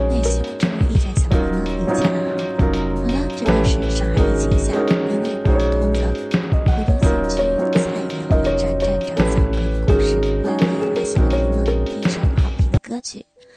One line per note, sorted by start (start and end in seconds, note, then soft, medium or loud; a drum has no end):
0.00 0.41 A#1 medium
0.00 1.33 G#3 medium
0.00 1.31 C#4 medium
0.00 1.32 D#4 medium
0.00 1.34 F#4 medium
0.00 1.33 G#4 medium
0.00 1.33 A#4 medium
0.00 0.21 C#5 medium
0.10 shaker medium
0.23 1.28 A#4 medium
0.23 closed hi-hat medium
0.23 shaker medium
0.44 closed hi-hat soft
0.44 shaker medium
0.60 snare loud
0.60 closed hi-hat medium
0.60 shaker medium
0.81 kick medium
0.81 shaker soft
0.95 kick loud
0.95 open hi-hat medium
0.95 shaker soft
1.17 kick medium
1.17 shaker soft
1.30 1.84 D#1 loud
1.30 1.65 F#3 loud
1.30 1.65 C#4 medium
1.30 1.66 D#4 medium
1.30 1.66 F4 medium
1.30 kick loud
1.30 closed hi-hat medium
1.30 shaker medium
1.34 1.67 A#4 medium
1.53 shaker medium
1.66 closed hi-hat medium
1.66 shaker medium
1.87 2.31 F#3 medium
1.87 2.31 C#4 medium
1.87 2.32 D#4 medium
1.87 2.32 F4 medium
1.87 2.33 C#5 medium
1.87 shaker soft
2.02 snare loud
2.02 closed hi-hat medium
2.02 shaker medium
2.24 shaker medium
2.38 closed hi-hat medium
2.38 shaker soft
2.58 3.27 F1 medium
2.58 3.45 F#3 medium
2.58 3.44 C#4 medium
2.58 3.46 D#4 medium
2.58 3.47 F4 medium
2.58 kick medium
2.58 closed hi-hat soft
2.58 shaker soft
2.63 3.47 A#4 medium
2.74 closed hi-hat medium
2.74 shaker medium
2.96 shaker medium
3.09 closed hi-hat medium
3.09 shaker medium
3.30 closed hi-hat soft
3.30 shaker medium
3.45 4.14 A1 loud
3.45 4.05 A3 medium
3.45 4.05 C#4 medium
3.45 4.06 E4 medium
3.45 4.06 G4 medium
3.45 snare loud
3.45 closed hi-hat medium
3.45 shaker medium
3.49 4.07 B4 loud
3.66 kick medium
3.66 shaker soft
3.82 open hi-hat medium
3.82 shaker soft
4.03 shaker soft
4.16 4.70 G#1 loud
4.16 4.51 G#3 medium
4.16 4.51 C#4 medium
4.16 4.52 D#4 medium
4.16 4.52 F#4 medium
4.16 kick loud
4.16 closed hi-hat loud
4.16 shaker medium
4.20 4.53 A#4 loud
4.38 shaker medium
4.51 kick medium
4.51 closed hi-hat medium
4.51 shaker soft
4.73 5.16 G#3 medium
4.73 5.17 C#4 medium
4.73 5.18 D#4 medium
4.73 5.18 F#4 medium
4.73 closed hi-hat soft
4.73 shaker soft
4.77 5.19 A#4 medium
4.88 snare loud
4.88 closed hi-hat medium
4.88 shaker medium
5.09 shaker soft
5.24 closed hi-hat medium
5.24 shaker soft
5.44 6.13 A#1 medium
5.44 6.31 G#3 medium
5.44 6.32 C#4 medium
5.44 6.32 D#4 medium
5.44 6.33 F#4 medium
5.44 kick loud
5.44 closed hi-hat soft
5.44 shaker soft
5.48 5.52 C5 medium
5.55 6.36 C#5 medium
5.59 closed hi-hat medium
5.59 shaker medium
5.81 shaker soft
5.95 closed hi-hat medium
5.95 shaker medium
6.15 closed hi-hat soft
6.15 shaker soft
6.31 snare loud
6.31 closed hi-hat medium
6.31 shaker medium
6.52 6.67 D#5 medium
6.52 kick loud
6.52 shaker soft
6.66 6.87 F#5 medium
6.66 kick loud
6.66 snare soft
6.66 open hi-hat medium
6.66 shaker soft
6.88 7.22 C#5 medium
6.88 kick medium
6.88 shaker soft
7.02 7.55 D#1 loud
7.02 7.36 F#3 medium
7.02 7.37 C#4 medium
7.02 7.37 D#4 medium
7.02 7.38 F4 medium
7.02 kick loud
7.02 closed hi-hat medium
7.02 shaker medium
7.06 7.38 A#4 loud
7.24 shaker soft
7.37 7.71 C#5 medium
7.37 closed hi-hat medium
7.37 shaker soft
7.58 8.02 F#3 medium
7.58 8.03 C#4 medium
7.58 8.03 D#4 medium
7.58 8.04 F4 medium
7.58 shaker soft
7.62 8.04 C#5 medium
7.73 8.28 A#4 medium
7.73 snare loud
7.73 closed hi-hat medium
7.73 shaker medium
7.95 shaker medium
8.09 closed hi-hat medium
8.09 shaker soft
8.30 8.98 F1 medium
8.30 9.16 F#3 medium
8.30 9.16 C#4 medium
8.30 9.17 D#4 medium
8.30 9.18 F4 medium
8.30 8.45 D#5 medium
8.30 kick medium
8.30 closed hi-hat soft
8.30 shaker soft
8.34 9.19 A#4 medium
8.45 8.78 C#5 medium
8.45 closed hi-hat medium
8.45 shaker medium
8.67 shaker soft
8.80 9.35 C#5 medium
8.80 closed hi-hat medium
8.80 shaker medium
9.01 closed hi-hat soft
9.01 shaker soft
9.16 9.85 A1 medium
9.16 9.76 A3 medium
9.16 9.77 C#4 medium
9.16 9.77 E4 medium
9.16 9.78 G4 medium
9.16 snare loud
9.16 closed hi-hat medium
9.16 shaker medium
9.20 9.78 B4 medium
9.38 kick medium
9.38 shaker soft
9.53 open hi-hat soft
9.53 shaker soft
9.75 shaker soft
9.87 10.41 G#1 loud
9.87 10.22 G#3 medium
9.87 10.22 C#4 medium
9.87 10.23 D#4 medium
9.87 10.23 F#4 medium
9.87 10.56 G#4 loud
9.87 kick loud
9.87 closed hi-hat medium
9.87 shaker medium
9.92 10.24 A#4 medium
10.10 shaker medium
10.23 closed hi-hat medium
10.23 shaker soft
10.44 10.88 G#3 medium
10.44 10.88 C#4 medium
10.44 10.89 D#4 medium
10.44 10.89 F#4 medium
10.44 shaker soft
10.48 10.90 G#4 medium
10.58 10.79 A#4 medium
10.58 snare loud
10.58 closed hi-hat medium
10.58 shaker medium
10.81 10.95 G#4 medium
10.81 shaker medium
10.95 11.28 A#4 medium
10.95 closed hi-hat medium
10.95 shaker soft
11.15 11.84 A#1 medium
11.15 12.03 G#3 medium
11.15 11.22 C4 medium
11.15 12.04 D#4 medium
11.15 12.04 F#4 medium
11.15 kick medium
11.15 closed hi-hat soft
11.15 shaker soft
11.20 12.06 C#4 medium
11.20 12.05 A#4 medium
11.30 11.64 C#5 medium
11.30 closed hi-hat medium
11.30 shaker medium
11.52 shaker medium
11.65 12.70 A#4 medium
11.65 closed hi-hat medium
11.65 shaker medium
11.86 closed hi-hat soft
11.86 shaker soft
12.02 snare loud
12.02 closed hi-hat medium
12.02 shaker medium
12.23 kick medium
12.23 shaker soft
12.37 kick loud
12.37 open hi-hat medium
12.37 shaker soft
12.59 kick medium
12.59 shaker soft
12.73 12.78 D#1 loud
12.73 12.78 F#3 medium
12.73 12.78 C#4 medium
12.73 kick loud
12.73 closed hi-hat medium
12.73 shaker medium